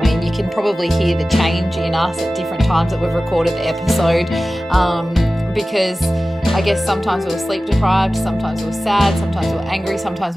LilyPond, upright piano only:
\new Staff \with { instrumentName = "Upright piano" } { \time 12/8 \key a \minor \tempo 4. = 47 <e' a' c'' e''>8 <e' a' c'' e''>8 <e' a' c'' e''>8 <e' a' c'' e''>8 <e' a' c'' e''>8 <e' a' c'' e''>8 <e' a' c'' e''>8 <e' a' c'' e''>8 <e' a' c'' e''>8 <e' a' c'' e''>8 <e' a' c'' e''>8 <e' a' c'' d''>8 | <e' a' c'' e''>8 <e' a' c'' e''>8 <e' a' c'' e''>8 <e' a' c'' e''>8 <e' a' c'' g''>8 <e' a' c'' e''>8 <e' a' c'' e''>8 <e' a' c'' e''>8 <e' a' c'' e''>8 <e' a' c'' e''>8 <e' a' c'' e''>8 <e' a' c'' e''>8 | }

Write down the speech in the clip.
mean, you can probably hear the change in us at different times that we've recorded the episode um, because. I guess sometimes we were sleep deprived, sometimes we were sad, sometimes we were angry, sometimes